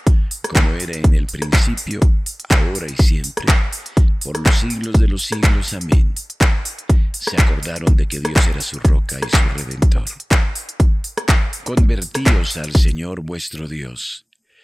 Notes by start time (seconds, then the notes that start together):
0.07 kick, closed hi-hat
0.31 open hi-hat
0.44 cross-stick, closed hi-hat
0.55 kick, clap, closed hi-hat
0.80 open hi-hat
0.93 closed hi-hat
1.04 kick, closed hi-hat
1.29 open hi-hat
1.42 cross-stick, closed hi-hat
1.53 kick, clap, closed hi-hat
1.77 open hi-hat
1.91 closed hi-hat
2.02 kick, closed hi-hat
2.26 open hi-hat
2.40 closed hi-hat
2.51 kick, clap, closed hi-hat
2.75 open hi-hat
2.88 closed hi-hat
2.99 kick, closed hi-hat
3.24 open hi-hat
3.37 cross-stick, closed hi-hat
3.48 kick, clap, closed hi-hat
3.73 open hi-hat
3.86 closed hi-hat
3.97 kick, closed hi-hat
4.21 open hi-hat
4.35 cross-stick, closed hi-hat
4.46 kick, clap, closed hi-hat
4.70 open hi-hat
4.84 closed hi-hat
4.94 kick, closed hi-hat
5.19 open hi-hat
5.32 cross-stick, closed hi-hat
5.43 kick, clap, closed hi-hat
5.68 open hi-hat
5.81 closed hi-hat
5.92 kick, closed hi-hat
6.16 open hi-hat
6.30 closed hi-hat
6.41 kick, clap, closed hi-hat
6.65 open hi-hat
6.79 closed hi-hat
6.90 kick, closed hi-hat
7.14 open hi-hat
7.27 cross-stick, closed hi-hat
7.38 kick, clap, closed hi-hat
7.63 open hi-hat
7.76 closed hi-hat
7.87 kick, closed hi-hat
8.11 open hi-hat
8.25 cross-stick, closed hi-hat
8.36 kick, clap, closed hi-hat
8.60 open hi-hat
8.74 closed hi-hat
8.85 kick, closed hi-hat
9.09 open hi-hat
9.22 cross-stick, closed hi-hat
9.33 kick, clap, closed hi-hat
9.58 open hi-hat
9.71 closed hi-hat
9.82 kick, closed hi-hat
10.07 open hi-hat
10.20 closed hi-hat
10.31 kick, clap, closed hi-hat
10.55 open hi-hat
10.69 closed hi-hat
10.80 kick, closed hi-hat
11.04 open hi-hat
11.17 cross-stick, closed hi-hat
11.29 kick, clap, closed hi-hat
11.53 open hi-hat
11.66 closed hi-hat
11.77 kick, closed hi-hat
12.02 open hi-hat
12.15 cross-stick, closed hi-hat
12.26 kick, clap, closed hi-hat
12.50 open hi-hat
12.64 closed hi-hat
12.75 kick, closed hi-hat
12.88 closed hi-hat